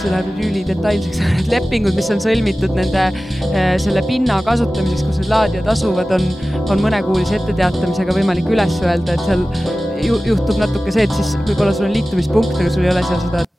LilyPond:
<<
  \new Staff \with { instrumentName = "Clav" } { \time 4/4 \key d \mixolydian \tempo 4 = 125 <g d' e' fis' b'>4. <g d' e' fis' b'>4. <d' e' fis' g' b'>8 r8 | <c' d' e' g' b'>4. <c' d' e' g' b'>4. <c' d' e' g' b'>8 r8 | <c' d' e' fis' b'>4. <c' d' e' fis' b'>4. <c' d' e' fis' b'>8 r8 | <c' d' e' fis' b'>4. <c' d' e' fis' b'>4 <c' d' e' fis' b'>4. |
<g d' e' fis' b'>4. <g d' e' fis' b'>4. <d' e' fis' g' b'>8 r8 | <c' d' e' g' b'>4. <c' d' e' g' b'>4. <c' d' e' g' b'>8 r8 | <c' d' e' fis' b'>4. <c' d' e' fis' b'>4. <c' d' e' fis' b'>8 r8 | }
  \new Staff \with { instrumentName = "Clean electric guitar" } { \time 4/4 \key d \mixolydian <g d' fis'>4. <d' fis' b'>8 <g d' fis' b'>4 <g d' fis' b'>4 | <g d' e' b'>2 <g d' e' b'>4 <g d' e' b'>8 <fis c' e' b'>8~ | <fis c' e' b'>4. <c' e' b'>8 <fis c' e' b'>4 <fis c' e' b'>4 | <fis c' e' b'>4. <c' e' b'>8 <fis c' e' b'>4 <fis c' e' b'>4 |
<g d' fis' b'>2 <g d' fis' b'>4 <g d' fis' b'>4 | <g d' e' b'>2 <g d' e' b'>4 <g d' e' b'>8 <fis c' e' b'>8~ | <fis c' e' b'>2 <fis c' e' b'>4 <fis c' e' b'>4 | }
  \new Staff \with { instrumentName = "Fingered electric bass" } { \clef bass \time 4/4 \key d \mixolydian e,16 r8 e,16 r16 e,8 e,8 e,8 d,16 r16 e,,8 e,16 | r8. c,16 r16 c,8 c,16 c,16 r8 c,16 d,8. d,16 | d,16 r8 d,16 r16 d,8 d,8 d,8 c,16 r16 a,,8 d,16 | r8. d,16 r16 d,8 d,16 d,16 r8 d,16 a,,8. d,16 |
e,16 r8 e,16 r16 e,8 e,8 e,8 d,16 r16 e,,8 e,16 | r8. c,16 r16 c,8 c,16 c,16 r8 c,16 d,8. d,16 | d,16 r8 d,16 r16 d,8 d,8 d,8 c,16 r16 a,,8 d,16 | }
  \new DrumStaff \with { instrumentName = "Drums" } \drummode { \time 4/4 tamb16 tamb8 tamb16 tamb16 tamb8 tamb16 tamb16 tamb8 tamb16 tamb16 tamb8 tamb16 | tamb16 tamb8 tamb16 tamb16 tamb8 tamb16 tamb16 tamb8 tamb16 tamb16 tamb8 tamb16 | tamb16 tamb8 tamb16 tamb16 tamb8 tamb16 tamb16 tamb8 tamb16 tamb16 tamb8 tamb16 | tamb16 tamb8 tamb16 tamb16 tamb8 tamb16 tamb16 tamb8 tamb16 tamb16 tamb8 tamb16 |
tamb16 tamb8 tamb16 tamb16 tamb8 tamb16 tamb16 tamb8 tamb16 tamb16 tamb8 tamb16 | tamb16 tamb8 tamb16 tamb16 tamb8 tamb16 tamb16 tamb8 tamb16 tamb16 tamb8 tamb16 | tamb16 tamb8 tamb16 tamb16 tamb8 tamb16 tamb16 tamb8 tamb16 tamb16 tamb8 tamb16 | }
>>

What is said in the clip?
see läheb nüüd ülidetailseks, need lepingud, mis on sõlmitud nende äh, selle pinna kasutamiseks, kus need laadijad asuvad, on, on mõnekuulise etteteatamisega võimalik üles öelda, et seal juhtub natuke see, et siis võib-olla sul on liitumispunkt, aga sul ei ole seal seda